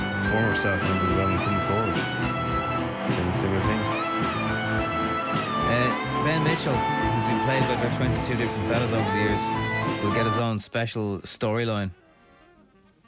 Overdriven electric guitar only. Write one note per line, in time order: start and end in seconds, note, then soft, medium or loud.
0.00 0.25 G2 medium
0.00 0.26 D3 medium
0.00 0.13 G3 medium
0.00 0.11 B3 medium
0.00 0.10 D4 medium
0.00 0.10 G4 medium
0.11 0.42 G3 medium
0.11 0.40 B3 medium
0.11 0.39 D4 medium
0.11 0.39 G4 medium
0.40 0.53 G3 medium
0.40 0.53 B3 soft
0.40 0.54 D4 medium
0.40 0.55 G4 medium
0.53 0.69 G3 medium
0.53 0.67 B3 medium
0.53 0.66 D4 medium
0.53 0.66 G4 medium
0.66 0.81 G3 medium
0.66 0.81 B3 medium
0.66 0.81 D4 medium
0.66 0.82 G4 medium
0.80 1.08 G2 medium
0.80 1.08 D3 medium
0.80 1.09 G3 medium
0.80 1.09 B3 medium
0.80 1.09 D4 loud
0.80 1.10 G4 medium
1.08 1.35 E2 medium
1.08 1.36 B2 medium
1.08 1.24 E3 medium
1.08 1.24 G3 medium
1.08 1.22 B3 medium
1.08 1.22 E4 medium
1.22 1.37 E3 medium
1.22 1.38 G3 medium
1.22 1.38 B3 medium
1.22 1.39 E4 medium
1.36 1.80 E2 medium
1.36 1.80 B2 medium
1.36 1.53 E3 medium
1.36 1.53 G3 medium
1.36 1.51 B3 medium
1.36 1.51 E4 medium
1.51 1.81 E3 medium
1.51 1.80 G3 medium
1.51 1.79 B3 medium
1.51 1.78 E4 medium
1.79 1.93 E3 medium
1.79 1.95 G3 medium
1.79 1.94 B3 medium
1.79 1.95 E4 medium
1.92 2.50 E2 medium
1.92 2.51 B2 medium
1.92 2.19 E3 loud
1.92 2.20 G3 medium
1.92 2.21 B3 medium
1.92 2.22 E4 loud
2.20 2.37 E3 medium
2.20 2.36 G3 medium
2.20 2.36 B3 medium
2.20 2.35 E4 medium
2.36 2.65 E3 medium
2.36 2.65 G3 medium
2.36 2.64 B3 medium
2.36 2.63 E4 medium
2.64 2.77 E3 medium
2.64 2.78 G3 medium
2.64 2.79 B3 medium
2.64 2.80 E4 medium
2.78 2.94 E3 medium
2.78 2.94 G3 medium
2.78 2.93 B3 medium
2.78 2.92 E4 medium
2.93 3.06 E3 medium
2.93 3.07 G3 medium
2.93 3.07 B3 medium
2.93 3.08 E4 medium
3.06 3.62 E2 medium
3.06 3.62 B2 medium
3.06 3.33 E3 medium
3.06 3.34 G3 medium
3.06 3.35 B3 medium
3.06 3.36 E4 medium
3.34 3.50 E3 medium
3.34 3.50 G3 medium
3.34 3.48 B3 medium
3.34 3.47 E4 medium
3.49 3.62 E3 medium
3.49 3.63 G3 medium
3.49 3.62 B3 medium
3.49 3.62 E4 medium
3.63 4.06 A2 medium
3.63 4.06 E3 medium
3.63 3.79 A3 loud
3.63 3.78 C4 medium
3.63 3.75 E4 loud
3.76 4.07 A3 medium
3.76 4.06 C4 medium
3.76 4.03 E4 medium
4.05 4.20 A3 medium
4.05 4.21 C4 medium
4.05 4.20 E4 medium
4.19 4.76 A2 medium
4.19 4.46 E3 medium
4.19 4.49 A3 loud
4.19 4.49 C4 medium
4.19 4.49 E4 loud
4.47 4.90 E3 medium
4.47 4.64 A3 medium
4.47 4.63 C4 medium
4.47 4.61 E4 medium
4.62 4.93 A3 soft
4.62 4.91 C4 medium
4.62 4.89 E4 medium
4.90 5.05 A3 medium
4.90 5.06 C4 medium
4.90 5.06 E4 medium
5.05 5.32 E3 medium
5.05 5.21 A3 medium
5.05 5.20 C4 medium
5.05 5.18 E4 medium
5.19 5.34 A3 medium
5.19 5.34 C4 medium
5.19 5.34 E4 medium
5.33 5.60 A2 medium
5.33 5.60 E3 medium
5.33 5.61 A3 medium
5.33 5.62 C4 medium
5.33 5.61 E4 medium
5.61 5.87 D3 medium
5.61 5.76 A3 medium
5.61 5.75 C4 medium
5.61 5.73 F#4 medium
5.75 5.88 A3 medium
5.75 5.89 C4 medium
5.75 5.90 F#4 medium
5.88 6.31 D3 medium
5.88 6.04 A3 medium
5.88 6.03 C4 medium
5.88 6.01 F#4 medium
6.02 6.32 A3 medium
6.02 6.31 C4 medium
6.02 6.29 F#4 medium
6.31 6.45 A3 medium
6.31 6.46 C4 medium
6.31 6.46 F#4 medium
6.44 6.72 D3 loud
6.44 6.73 A3 medium
6.44 6.74 C4 medium
6.44 6.75 F#4 loud
6.73 7.00 D3 medium
6.73 6.89 A3 medium
6.73 6.88 C4 medium
6.73 6.86 F#4 medium
6.87 7.02 A3 medium
6.87 7.01 C4 medium
6.87 7.00 F#4 medium
7.01 7.44 A2 medium
7.01 7.29 E3 medium
7.01 7.17 A3 loud
7.01 7.16 C4 medium
7.01 7.15 E4 loud
7.16 7.30 A3 medium
7.16 7.31 C4 medium
7.16 7.31 E4 medium
7.30 7.58 E3 medium
7.30 7.46 A3 medium
7.30 7.45 C4 medium
7.30 7.43 E4 medium
7.44 7.59 A3 medium
7.44 7.59 C4 medium
7.44 7.60 E4 medium
7.58 8.13 A2 medium
7.58 7.85 E3 medium
7.58 7.86 A3 medium
7.58 7.87 C4 medium
7.58 7.88 E4 medium
7.86 8.13 E3 medium
7.86 8.03 A3 medium
7.86 8.02 C4 medium
7.86 8.00 E4 medium
8.02 8.15 A3 medium
8.02 8.15 C4 medium
8.02 8.14 E4 medium
8.15 8.71 A2 medium
8.15 8.43 E3 medium
8.15 8.43 C4 medium
8.15 8.44 E4 medium
8.15 8.46 A4 medium
8.43 8.72 E3 medium
8.43 8.60 C4 medium
8.43 8.58 E4 medium
8.43 8.57 A4 medium
8.57 8.73 C4 medium
8.57 8.74 E4 medium
8.57 8.74 A4 medium
8.72 9.83 A2 medium
8.72 8.99 E3 medium
8.72 8.88 C4 medium
8.72 8.87 E4 medium
8.72 8.85 A4 medium
8.85 9.00 C4 medium
8.85 9.01 E4 medium
8.85 9.02 A4 medium
9.00 9.84 E3 medium
9.00 9.16 C4 medium
9.00 9.15 E4 medium
9.00 9.13 A4 medium
9.14 9.44 C4 medium
9.14 9.43 E4 medium
9.14 9.41 A4 medium
9.42 9.72 C4 soft
9.42 9.71 E4 medium
9.42 9.69 A4 medium
9.69 9.85 C4 medium
9.69 9.86 E4 medium
9.69 9.86 A4 medium
9.84 10.39 A2 medium
9.84 10.12 E3 medium
9.84 10.13 C4 medium
9.84 10.14 E4 medium
9.84 10.14 A4 medium
10.12 10.39 E3 medium
10.12 10.29 C4 medium
10.12 10.28 E4 medium
10.12 10.26 A4 medium
10.27 10.39 C4 medium
10.27 10.39 E4 medium
10.27 10.39 A4 medium